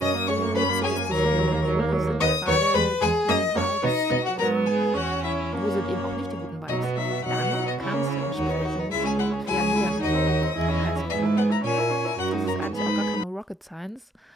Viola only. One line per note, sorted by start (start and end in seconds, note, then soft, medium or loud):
0.01 0.16 C#4 medium
0.14 0.29 A#3 medium
0.28 0.43 C#4 medium
0.42 0.55 A#3 medium
0.56 0.71 C#4 medium
0.69 0.84 A#3 medium
0.83 0.98 C#4 medium
0.96 1.10 A#3 medium
1.11 1.26 F#3 medium
1.24 1.40 A#3 medium
1.39 1.54 F#3 medium
1.52 1.64 A#3 medium
1.64 1.81 F#3 medium
1.79 1.94 A#3 medium
1.93 2.08 F#3 medium
2.07 2.19 A#3 medium
2.20 2.28 B3 medium
2.47 2.55 B3 medium
2.74 2.82 G#3 medium
3.01 3.09 G#3 medium
3.29 3.37 A#3 medium
3.55 3.63 A#3 medium
3.82 3.90 B3 medium
4.10 4.18 B3 medium
4.37 4.96 B3 medium
4.94 5.54 C#4 medium
5.53 6.48 A#3 medium
6.69 6.84 F#3 medium
6.83 6.98 B3 medium
6.97 7.11 F#3 medium
7.10 7.24 B3 medium
7.25 7.40 F#3 medium
7.38 7.53 B3 medium
7.52 7.67 F#3 medium
7.65 7.79 B3 medium
7.79 7.94 C#4 medium
7.93 8.09 A#3 medium
8.08 8.22 C#4 medium
8.21 8.33 A#3 medium
8.34 8.49 D#4 medium
8.47 8.63 B3 medium
8.61 8.77 D#4 medium
8.76 8.89 B3 medium
8.90 9.05 G#3 medium
9.03 9.19 C#4 medium
9.17 9.32 G#3 medium
9.31 9.44 C#4 medium
9.45 9.61 G#3 medium
9.59 9.74 C#4 medium
9.73 9.88 G#3 medium
9.86 9.99 C#4 medium
10.00 10.15 D#4 medium
10.14 10.28 C4 medium
10.27 10.44 D#4 medium
10.42 10.55 C4 medium
10.55 10.70 E4 medium
10.68 10.84 C#4 medium
10.82 10.97 E4 medium
10.96 11.08 C#4 medium
11.09 11.24 B3 medium
11.23 11.38 E4 medium
11.37 11.51 B3 medium
11.50 11.63 E4 medium
11.64 11.79 C#4 medium
11.78 11.92 E4 medium
11.90 12.06 C#4 medium
12.04 12.17 E4 medium
12.18 12.33 F#4 medium
12.32 12.46 D#4 medium
12.45 12.60 F#4 medium
12.59 12.72 D#4 medium
12.73 12.87 B3 medium
12.86 13.01 D#4 medium
13.00 13.15 B3 medium
13.14 13.24 D#4 medium